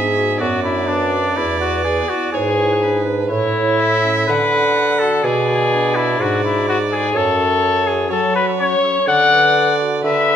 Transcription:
0.00 0.37 G#2 medium
0.00 0.39 G#2 medium
0.00 0.31 B3 soft
0.00 0.39 G#4 medium
0.00 0.37 E5 medium
0.17 0.55 F#4 medium
0.40 1.33 F#2 medium
0.40 1.35 F#2 medium
0.40 0.79 B3 medium
0.40 0.63 F#4 medium
0.40 2.36 D5 medium
0.63 1.03 D4 soft
0.63 0.89 E4 medium
0.87 1.38 D4 medium
0.87 1.27 B4 soft
1.13 1.37 F#4 soft
1.36 2.04 E2 medium
1.36 2.02 E2 medium
1.36 1.60 E4 medium
1.60 1.84 F#4 medium
1.60 2.00 B4 medium
1.84 2.10 G#4 medium
1.84 2.24 D5 medium
2.09 2.48 E4 soft
2.09 2.32 F#4 medium
2.33 3.26 G#2 medium
2.33 3.00 G#4 medium
2.33 2.72 B4 medium
2.33 2.84 C#5 medium
2.58 2.96 E4 soft
2.81 3.20 D4 soft
2.81 3.30 B4 medium
3.05 3.30 B4 medium
3.29 4.24 A2 medium
3.29 4.27 A2 medium
3.29 4.24 E4 loud
3.29 3.81 C#5 medium
3.55 3.94 E4 soft
3.79 4.18 A4 medium
3.79 4.31 E5 medium
4.03 4.28 C#4 soft
4.27 5.20 D3 medium
4.27 5.22 D3 medium
4.27 5.01 B4 loud
4.27 5.24 F#5 medium
4.53 4.91 A4 medium
4.76 5.15 D5 medium
4.99 5.38 F#4 medium
4.99 5.25 A4 medium
5.24 6.18 B2 medium
5.24 6.16 B2 medium
5.24 5.97 G#4 loud
5.24 5.62 A4 medium
5.24 7.12 D5 medium
5.48 5.86 F#4 soft
5.72 6.10 D4 soft
5.96 6.23 E4 medium
5.96 6.34 A4 medium
6.19 7.13 G#2 medium
6.19 7.11 G#2 medium
6.19 6.58 D4 medium
6.19 6.44 F#4 loud
6.43 6.67 E4 medium
6.43 6.82 F#4 soft
6.66 6.79 F#4 medium
6.66 7.05 D5 medium
6.91 7.18 G#4 medium
6.91 7.15 A4 soft
7.14 8.08 F#2 medium
7.14 8.06 F#2 medium
7.14 7.89 A4 loud
7.14 8.08 C#5 medium
7.38 7.76 A4 medium
7.62 8.00 C#5 medium
7.85 8.24 F#4 medium
7.85 8.11 G#4 medium
8.09 8.75 F#3 medium
8.09 8.78 F#3 medium
8.09 8.49 A4 medium
8.09 8.34 A4 loud
8.09 9.06 C#5 medium
8.34 8.73 F#4 medium
8.34 8.46 B4 loud
8.59 8.98 C#4 medium
8.59 9.08 C#5 loud
8.84 9.08 A4 medium
9.07 10.00 D3 medium
9.07 10.02 D5 medium
9.07 9.75 F#5 loud
9.31 9.70 B4 medium
9.56 9.94 D5 medium
9.80 10.04 F#4 soft
10.04 10.35 D3 medium
10.04 10.35 B4 medium
10.04 10.35 E5 loud
10.27 10.35 G#4 medium

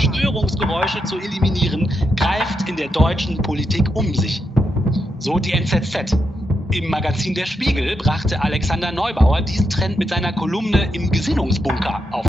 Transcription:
0.03 taiko low-mid loud
0.03 taiko mid loud
0.03 taiko high soft
0.23 taiko low-mid medium
0.23 taiko mid medium
0.23 taiko high medium
0.33 taiko low-mid medium
0.33 taiko mid medium
0.43 taiko medium
0.43 taiko low-mid medium
0.43 taiko mid medium
0.53 taiko low-mid medium
0.53 taiko mid medium
0.53 taiko high soft
0.62 taiko rim medium
0.62 taiko medium
0.62 taiko high medium
0.82 taiko rim medium
0.93 taiko high medium
1.04 taiko high medium
1.33 taiko high medium
1.42 taiko medium
1.42 taiko low-mid medium
1.42 taiko mid loud
1.42 taiko high medium
1.62 taiko low-mid loud
1.62 taiko mid loud
1.62 taiko high medium
1.72 taiko high soft
1.81 taiko low-mid medium
1.81 taiko mid medium
1.81 taiko high medium
1.91 taiko low-mid medium
1.91 taiko mid medium
2.01 taiko medium
2.01 taiko low-mid medium
2.01 taiko mid medium
2.11 taiko low-mid medium
2.11 taiko mid medium
2.11 taiko high medium
2.21 taiko rim medium
2.21 taiko medium
2.21 taiko high medium
2.40 taiko rim medium
2.50 taiko high medium
2.60 taiko high medium
2.91 taiko high soft
2.99 taiko medium
2.99 taiko low-mid medium
2.99 taiko mid loud
2.99 taiko high medium
3.20 taiko high soft
3.30 taiko high medium
3.39 taiko low-mid loud
3.39 taiko mid loud
3.39 taiko high medium
3.59 taiko low-mid medium
3.59 taiko mid medium
3.69 taiko low-mid medium
3.69 taiko mid medium
3.69 taiko high soft
3.79 taiko medium
3.79 taiko low-mid medium
3.79 taiko mid loud
3.79 taiko high medium
3.99 taiko low-mid loud
3.99 taiko mid loud
4.08 taiko high medium
4.17 taiko low-mid loud
4.17 taiko mid loud
4.17 taiko high medium
4.57 taiko medium
4.57 taiko low-mid loud
4.57 taiko mid medium
4.57 taiko high medium
4.76 taiko low-mid loud
4.76 taiko mid medium
4.76 taiko high soft
4.86 taiko low-mid medium
4.86 taiko mid loud
4.86 taiko high medium
4.96 taiko high medium
5.25 taiko high soft
5.35 taiko low-mid medium
5.35 taiko mid medium
5.35 taiko high medium
5.54 taiko low-mid loud
5.54 taiko mid loud
5.64 taiko high medium
5.73 taiko low-mid medium
5.73 taiko mid loud
5.73 taiko high medium
6.02 taiko high medium
6.12 taiko medium
6.12 taiko high medium
6.41 taiko high soft
6.50 taiko low-mid medium
6.50 taiko mid medium
6.50 taiko high medium
6.70 taiko low-mid medium
6.70 taiko mid medium
6.89 taiko low-mid medium
6.89 taiko mid medium
6.89 taiko high medium
7.00 taiko low-mid medium
7.00 taiko mid medium
7.08 taiko low-mid medium
7.08 taiko mid medium
7.18 taiko low-mid medium
7.18 taiko mid medium
7.18 taiko high soft
7.29 taiko high medium
7.38 taiko high soft
7.58 taiko high soft
7.67 taiko medium
7.67 taiko high soft
7.97 taiko high soft
8.05 taiko low-mid loud
8.05 taiko mid medium
8.05 taiko high medium
8.25 taiko medium
8.25 taiko low-mid medium
8.25 taiko mid medium
8.35 taiko high soft
8.44 taiko low-mid medium
8.44 taiko mid medium
8.44 taiko high medium
8.54 taiko low-mid medium
8.54 taiko mid medium
8.63 taiko medium
8.63 taiko low-mid medium
8.63 taiko mid medium
8.72 taiko low-mid medium
8.72 taiko mid medium
8.72 taiko high soft
8.83 taiko high medium
8.92 taiko high soft
9.12 taiko high soft
9.21 taiko loud
9.21 taiko low-mid medium
9.21 taiko mid medium
9.21 taiko high medium
9.30 taiko low-mid medium
9.30 taiko mid medium
9.40 taiko low-mid medium
9.40 taiko mid medium
9.50 taiko high medium
9.59 taiko low-mid medium
9.59 taiko mid medium
9.59 taiko high medium
9.78 taiko low-mid medium
9.78 taiko mid medium
9.88 taiko high soft
9.98 taiko high medium
10.16 taiko low-mid medium
10.16 taiko mid medium
10.26 taiko high medium
10.37 taiko high medium
10.47 taiko high medium
10.65 taiko high medium
10.74 taiko loud
10.74 taiko low-mid medium
10.74 taiko mid medium
10.74 taiko high medium
11.03 taiko low-mid medium
11.03 taiko mid medium
11.03 taiko high medium
11.12 taiko low-mid loud
11.12 taiko mid medium
11.12 taiko high medium
11.31 taiko medium
11.42 taiko high soft
11.50 taiko low-mid medium
11.50 taiko mid medium
11.50 taiko high medium
11.69 taiko rim medium
11.69 taiko medium
11.80 taiko high medium
11.89 taiko high medium
11.98 taiko high soft
12.17 taiko high soft

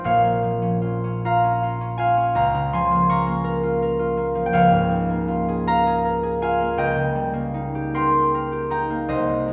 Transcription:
0.00 2.39 A#1 medium
0.00 0.41 F3 medium
0.00 0.80 F4 medium
0.00 0.10 D#5 medium
0.05 2.39 A#2 medium
0.05 3.96 C#5 medium
0.05 1.25 F5 loud
0.24 2.90 A#3 medium
0.43 2.72 F3 medium
0.62 1.03 C#4 medium
0.82 1.24 F4 medium
1.04 1.43 C#4 medium
1.25 1.62 F4 medium
1.25 1.98 F5 medium
1.25 2.34 A#5 loud
1.44 1.80 C#4 medium
1.63 1.97 F4 medium
1.81 2.16 C#4 medium
1.98 3.08 F4 medium
1.98 2.35 F5 medium
1.98 2.61 G#5 loud
2.17 6.07 C#4 medium
2.35 4.52 C#2 medium
2.35 4.52 F5 medium
2.35 3.09 A#5 loud
2.54 4.55 C#3 medium
2.73 4.34 F3 medium
2.73 6.41 G#5 medium
2.73 3.35 C6 loud
2.91 3.25 A#3 medium
3.09 3.62 F4 medium
3.09 5.66 A#5 medium
3.09 7.00 C#6 loud
3.26 4.16 A#3 medium
3.44 3.81 A#4 medium
3.63 3.98 F4 medium
3.82 5.66 A#4 medium
3.99 5.27 F4 medium
4.17 5.08 A#3 medium
4.35 6.81 F3 medium
4.46 4.57 G5 medium
4.53 6.76 C#2 medium
4.53 8.44 C#5 medium
4.53 5.67 F5 loud
4.71 6.81 G#2 medium
4.89 6.81 G#3 medium
5.09 6.58 A#3 medium
5.28 6.41 F4 medium
5.49 5.86 G#4 medium
5.67 6.04 A#4 medium
5.67 6.42 F5 loud
5.67 8.69 A#5 loud
5.87 6.22 G#4 medium
6.05 7.93 A#4 medium
6.23 6.81 G#4 medium
6.42 6.81 F4 medium
6.42 6.82 F5 medium
6.42 6.81 G#5 loud
6.60 7.32 A#3 medium
6.77 9.13 C#2 medium
6.77 9.07 D#5 medium
6.77 7.95 G5 loud
6.95 9.13 C#3 medium
7.15 9.14 G3 medium
7.33 8.89 A#3 medium
7.54 8.69 D#4 medium
7.75 8.13 G4 medium
7.94 8.33 A#4 medium
7.94 8.70 G5 medium
7.94 9.25 C6 loud
8.14 8.51 G4 medium
8.34 9.13 A#4 medium
8.52 9.13 G4 medium
8.70 9.53 D#4 medium
8.70 9.13 G5 medium
8.70 9.13 A#5 loud
8.90 9.13 A#3 medium
9.08 9.53 C2 medium
9.08 9.53 C5 medium
9.08 9.53 D#5 loud
9.29 9.53 C3 medium
9.48 9.53 G#3 medium

